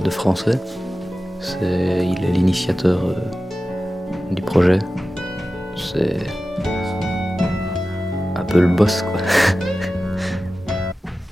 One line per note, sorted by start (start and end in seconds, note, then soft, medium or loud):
0.00 2.22 F#2 soft
0.00 0.42 F#3 soft
0.00 1.11 A4 soft
0.39 1.86 E4 soft
0.75 2.95 F#3 soft
1.12 2.18 B4 soft
1.47 2.17 C#3 soft
1.87 2.19 E4 soft
2.23 3.69 B2 medium
2.23 3.31 A4 medium
2.60 4.06 D4 soft
2.95 5.16 F#3 soft
3.32 3.51 F#4 soft
3.51 4.42 A4 soft
3.68 4.42 F#2 soft
4.07 4.39 D4 soft
4.42 5.90 B2 soft
4.42 5.52 A4 soft
4.80 6.26 D4 soft
5.17 6.60 F#3 soft
5.17 5.86 B4 medium
5.54 6.60 A4 soft
5.90 6.62 F#2 soft
6.27 6.60 D4 soft
6.27 6.64 D5 medium
6.64 8.83 F#2 medium
6.64 7.71 F#2 medium
6.64 7.01 A3 medium
6.64 7.74 E4 medium
6.64 8.81 A4 medium
6.64 7.00 F#5 medium
7.01 8.46 A3 soft
7.01 7.38 F#5 medium
7.38 8.88 F#3 soft
7.38 7.74 E5 medium
7.75 8.44 F#2 medium
7.75 8.80 E4 soft
7.75 8.48 E5 medium
8.12 8.80 C#3 soft
8.48 8.82 F#2 medium
8.48 8.83 A3 soft
8.48 8.86 F#5 medium
8.84 10.65 F#2 medium
8.84 9.90 F#2 medium
8.84 9.21 A3 medium
8.84 10.93 E4 medium
8.84 10.93 A4 medium
8.84 9.23 E5 medium
9.22 10.93 A3 soft
9.22 9.60 C#5 medium
9.57 10.93 F#3 soft
9.57 10.28 C#5 medium
9.95 10.63 F#2 medium
10.66 10.93 F#2 soft
10.66 10.93 F#2 medium
10.66 10.93 E5 medium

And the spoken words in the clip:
de français. C'est, il est l'initiateur euh, du projet. C'est un peu le boss, quoi.